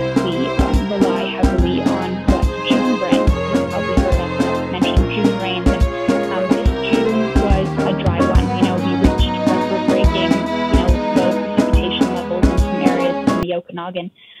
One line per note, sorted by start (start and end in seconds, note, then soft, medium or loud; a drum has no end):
0.00 1.53 C2 medium
0.00 1.54 C3 medium
0.00 0.31 E4 medium
0.00 0.30 G4 medium
0.00 0.29 C5 loud
0.15 0.26 G3 medium
0.15 0.27 A#3 medium
0.15 0.27 C4 medium
0.15 0.27 E4 medium
0.15 0.27 A#4 medium
0.15 snare loud
0.15 closed hi-hat medium
0.30 0.73 E4 medium
0.30 0.73 G4 medium
0.30 0.70 C5 loud
0.30 closed hi-hat medium
0.57 0.68 G3 medium
0.57 0.69 A#3 medium
0.57 0.69 C4 medium
0.57 0.69 E4 medium
0.57 0.69 G4 medium
0.57 kick medium
0.57 snare loud
0.57 closed hi-hat medium
0.72 1.54 E4 medium
0.72 1.54 G4 medium
0.72 1.43 A#4 loud
0.72 kick loud
0.72 closed hi-hat loud
1.00 1.06 G3 medium
1.00 1.06 A#3 medium
1.00 1.06 C4 medium
1.00 1.06 E4 medium
1.00 1.06 A#4 medium
1.00 snare loud
1.00 closed hi-hat medium
1.08 1.21 G3 medium
1.08 1.21 A#3 medium
1.08 1.22 C4 medium
1.08 1.22 E4 medium
1.08 1.22 A#4 medium
1.16 closed hi-hat medium
1.43 1.54 G3 medium
1.43 1.54 A#3 medium
1.43 1.54 C4 medium
1.43 1.54 E4 medium
1.43 1.55 G4 loud
1.43 kick medium
1.43 snare loud
1.43 closed hi-hat medium
1.58 3.24 F1 medium
1.58 3.24 F2 medium
1.58 2.39 C4 medium
1.58 2.39 D#4 medium
1.58 2.24 G#4 loud
1.58 kick loud
1.58 closed hi-hat medium
1.86 1.96 G#3 medium
1.86 1.96 C4 medium
1.86 1.97 D#4 medium
1.86 1.97 F4 medium
1.86 1.97 C5 medium
1.86 snare loud
1.86 closed hi-hat medium
2.02 closed hi-hat medium
2.27 2.38 G#3 medium
2.27 2.38 C4 medium
2.27 2.38 D#4 medium
2.27 2.39 F4 medium
2.27 2.41 C5 medium
2.27 2.39 C5 medium
2.27 kick medium
2.27 snare loud
2.27 closed hi-hat medium
2.42 3.25 D#4 medium
2.42 3.24 G#4 medium
2.42 3.24 C5 loud
2.42 kick loud
2.42 closed hi-hat loud
2.70 2.75 G#3 medium
2.70 2.76 C4 medium
2.70 2.76 D#4 medium
2.70 2.76 F4 medium
2.70 2.76 D#5 medium
2.70 snare loud
2.70 closed hi-hat medium
2.77 2.90 G#3 medium
2.77 2.90 C4 medium
2.77 2.91 D#4 medium
2.77 2.91 F4 medium
2.77 2.91 G#4 medium
2.85 closed hi-hat medium
3.11 3.22 G#3 loud
3.11 3.22 C4 medium
3.11 3.23 D#4 medium
3.11 3.23 F4 medium
3.11 3.23 C5 loud
3.11 snare loud
3.11 closed hi-hat medium
3.27 4.08 F1 medium
3.27 4.08 F2 medium
3.27 3.69 G#4 medium
3.27 3.69 A#4 medium
3.27 3.67 C#5 loud
3.27 kick loud
3.27 closed hi-hat medium
3.53 3.64 G#3 medium
3.53 3.64 A#3 medium
3.53 3.65 C#4 medium
3.53 3.65 F4 medium
3.53 3.65 A#4 medium
3.53 snare loud
3.53 closed hi-hat medium
3.68 4.09 G#4 medium
3.68 4.09 A#4 medium
3.68 4.08 C#5 loud
3.68 closed hi-hat medium
3.96 4.07 G#3 medium
3.96 4.07 A#3 medium
3.96 4.07 C#4 medium
3.96 4.08 F4 medium
3.96 4.08 G4 medium
3.96 kick medium
3.96 snare loud
3.96 closed hi-hat medium
4.10 4.92 F1 medium
4.10 4.93 F2 medium
4.10 4.93 D#4 medium
4.10 4.93 A4 medium
4.10 4.81 C5 loud
4.10 kick loud
4.10 closed hi-hat loud
4.39 4.44 A3 medium
4.39 4.44 C4 medium
4.39 4.45 D#4 medium
4.39 4.45 F4 medium
4.39 4.45 C5 medium
4.39 snare loud
4.39 closed hi-hat medium
4.46 4.59 A3 medium
4.46 4.60 C4 medium
4.46 4.60 D#4 medium
4.46 4.60 F4 medium
4.46 4.60 C5 medium
4.55 closed hi-hat medium
4.82 4.92 A3 medium
4.82 4.92 C4 medium
4.82 4.92 D#4 medium
4.82 4.93 F4 medium
4.82 4.93 C5 loud
4.82 snare loud
4.82 closed hi-hat medium
4.96 6.62 A#1 medium
4.96 6.62 A#2 medium
4.96 5.77 C#4 medium
4.96 5.77 F4 medium
4.96 5.62 A#4 medium
4.96 kick loud
4.96 closed hi-hat medium
5.24 5.34 G#3 medium
5.24 5.35 A#3 medium
5.24 5.35 C#4 medium
5.24 5.35 F4 medium
5.24 5.35 A#4 medium
5.24 snare loud
5.24 closed hi-hat medium
5.40 closed hi-hat medium
5.66 5.77 G#3 medium
5.66 5.77 A#3 medium
5.66 5.77 C#4 medium
5.66 5.77 F4 medium
5.66 5.78 A#4 medium
5.66 5.80 C#5 loud
5.66 kick medium
5.66 snare loud
5.66 closed hi-hat medium
5.80 6.62 F4 medium
5.80 6.63 G#4 medium
5.80 6.62 C#5 loud
5.80 kick loud
5.80 closed hi-hat loud
6.08 6.13 G#3 medium
6.08 6.13 A#3 medium
6.08 6.14 C#4 medium
6.08 6.14 F4 medium
6.08 6.14 A#4 medium
6.08 snare loud
6.08 closed hi-hat medium
6.15 6.28 G#3 medium
6.15 6.28 A#3 medium
6.15 6.29 C#4 medium
6.15 6.29 F4 medium
6.15 6.29 A#4 medium
6.23 closed hi-hat medium
6.49 6.61 G#3 loud
6.49 6.61 A#3 medium
6.49 6.61 C#4 medium
6.49 6.61 F4 medium
6.49 6.61 A#4 loud
6.49 snare loud
6.49 closed hi-hat medium
6.64 7.46 C2 medium
6.64 7.46 C3 medium
6.64 7.07 E4 medium
6.64 7.07 G4 medium
6.64 7.07 A#4 loud
6.64 kick loud
6.64 closed hi-hat medium
6.92 7.03 G3 medium
6.92 7.03 A#3 medium
6.92 7.04 C4 medium
6.92 7.04 E4 medium
6.92 7.04 A#4 medium
6.92 snare loud
6.92 closed hi-hat medium
7.07 7.48 E4 medium
7.07 7.48 G4 medium
7.07 7.50 C5 loud
7.07 closed hi-hat medium
7.35 7.46 G3 medium
7.35 7.46 A#3 medium
7.35 7.46 C4 medium
7.35 7.46 E4 medium
7.35 7.46 G4 medium
7.35 kick medium
7.35 snare loud
7.35 closed hi-hat medium
7.49 8.31 D#2 medium
7.49 8.31 D#3 medium
7.49 8.31 A#3 medium
7.49 8.31 C#4 medium
7.49 8.20 G4 medium
7.49 kick loud
7.49 snare medium
7.64 snare medium
7.77 7.83 G3 medium
7.77 7.83 A#3 medium
7.77 7.83 C#4 medium
7.77 7.83 D#4 medium
7.77 7.83 A#4 medium
7.77 snare medium
7.84 7.98 G3 medium
7.84 7.98 A#3 medium
7.84 7.98 C#4 medium
7.84 7.99 D#4 medium
7.84 7.99 A#4 medium
8.06 floor tom loud
8.18 8.30 G3 medium
8.18 8.30 A#3 medium
8.18 8.30 C#4 medium
8.18 8.30 D#4 medium
8.18 8.30 C#5 loud
8.18 snare loud
8.33 10.00 G#1 medium
8.33 9.99 G#2 medium
8.33 9.16 D#3 medium
8.33 9.16 F#3 medium
8.33 8.75 B3 loud
8.33 kick loud
8.33 crash loud
8.60 8.72 G#3 medium
8.60 8.72 B3 medium
8.60 8.73 D#4 medium
8.60 8.72 F#4 medium
8.60 8.73 B4 medium
8.60 snare loud
8.60 closed hi-hat medium
8.78 9.06 C#4 loud
8.78 closed hi-hat medium
9.03 9.15 G#3 medium
9.03 9.15 B3 medium
9.03 9.15 D#4 medium
9.03 9.20 D#4 loud
9.03 9.15 F#4 medium
9.03 9.15 B4 medium
9.03 kick medium
9.03 snare loud
9.03 closed hi-hat medium
9.18 10.01 F#3 medium
9.18 10.01 B3 medium
9.18 10.01 D#4 loud
9.18 kick loud
9.18 closed hi-hat loud
9.47 9.52 G#3 medium
9.47 9.52 B3 medium
9.47 9.53 D#4 medium
9.47 9.53 F#4 medium
9.47 9.53 C#5 medium
9.47 snare loud
9.47 closed hi-hat medium
9.54 9.67 G#3 medium
9.54 9.67 B3 medium
9.54 9.68 D#4 medium
9.54 9.68 F#4 medium
9.54 9.68 B4 medium
9.61 closed hi-hat medium
9.88 10.00 G#3 medium
9.88 10.00 B3 medium
9.88 10.00 D#4 medium
9.88 10.00 F#4 medium
9.88 10.00 B4 loud
9.88 snare loud
9.88 closed hi-hat medium
10.03 11.69 E2 medium
10.03 11.69 E3 medium
10.03 10.47 G#3 medium
10.03 10.46 B3 medium
10.03 10.46 E4 loud
10.03 kick loud
10.03 closed hi-hat loud
10.31 10.42 G#3 medium
10.31 10.42 B3 medium
10.31 10.42 D#4 medium
10.31 10.42 E4 medium
10.31 10.42 B4 medium
10.31 snare loud
10.31 closed hi-hat medium
10.46 10.88 G#3 medium
10.46 10.89 B3 medium
10.46 10.86 E4 loud
10.46 closed hi-hat medium
10.73 10.84 G#3 medium
10.73 10.84 B3 medium
10.73 10.84 D#4 medium
10.73 10.84 E4 medium
10.73 10.85 G#4 medium
10.73 kick medium
10.73 snare loud
10.73 closed hi-hat medium
10.88 11.70 G#3 medium
10.88 11.70 B3 medium
10.88 11.59 D#4 loud
10.88 kick loud
10.88 closed hi-hat loud
11.15 11.21 G#3 medium
11.15 11.21 B3 medium
11.15 11.21 D#4 medium
11.15 11.22 E4 medium
11.15 11.22 B4 loud
11.15 snare loud
11.15 closed hi-hat medium
11.22 11.36 G#3 medium
11.22 11.36 B3 medium
11.22 11.36 D#4 medium
11.22 11.37 E4 medium
11.22 11.37 B4 medium
11.31 closed hi-hat medium
11.57 11.68 G#3 loud
11.57 11.69 B3 medium
11.57 11.69 D#4 medium
11.57 11.69 E4 medium
11.57 11.69 B4 loud
11.57 snare loud
11.57 closed hi-hat medium
11.72 13.38 E2 medium
11.72 13.38 E3 medium
11.72 12.54 G#3 medium
11.72 12.40 B3 loud
11.72 kick loud
11.72 closed hi-hat medium
11.99 12.10 G#3 medium
11.99 12.11 B3 medium
11.99 12.11 C#4 medium
11.99 12.11 E4 medium
11.99 12.11 B4 medium
11.99 snare loud
11.99 closed hi-hat medium
12.16 closed hi-hat medium
12.42 12.53 G#3 medium
12.42 12.53 B3 medium
12.42 12.53 C#4 medium
12.42 12.58 C#4 loud
12.42 12.53 E4 medium
12.42 12.54 B4 loud
12.42 kick loud
12.42 snare loud
12.42 closed hi-hat medium
12.57 13.39 G#3 medium
12.57 13.39 C#4 loud
12.57 kick loud
12.57 closed hi-hat loud
12.85 12.90 G#3 medium
12.85 12.90 B3 medium
12.85 12.91 C#4 medium
12.85 12.91 E4 medium
12.85 12.91 B4 loud
12.85 snare loud
12.85 closed hi-hat medium
12.92 13.06 G#3 medium
12.92 13.06 B3 medium
12.92 13.06 C#4 medium
12.92 13.06 E4 medium
12.92 13.06 A#4 medium
13.00 closed hi-hat loud
13.27 13.38 G#3 loud
13.27 13.38 B3 medium
13.27 13.38 C#4 medium
13.27 13.38 E4 medium
13.27 13.38 C#5 loud
13.27 snare loud
13.27 closed hi-hat medium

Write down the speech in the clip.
we um, rely heavily on what June brings. You've mm-hmm. probably heard us mention June rains, and um, right. this June was a dry one. You know, mm-hmm. we reached record-breaking, you know, low precipitation levels in some areas within the Okanagan.